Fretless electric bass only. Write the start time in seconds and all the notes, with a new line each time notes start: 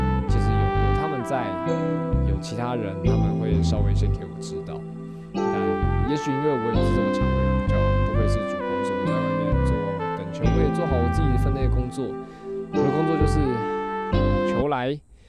Already playing: C2
0.29 G1
0.75 G1
2.13 C2
3.05 A1
3.51 E2
3.77 G1
5.82 F1
6.75 G1
7.21 C2
7.67 G1
8.13 G1
9.52 C2
10.44 A1
10.90 E2
11.15 G1
11.62 A1
13.21 F1
14.13 G1
14.59 C2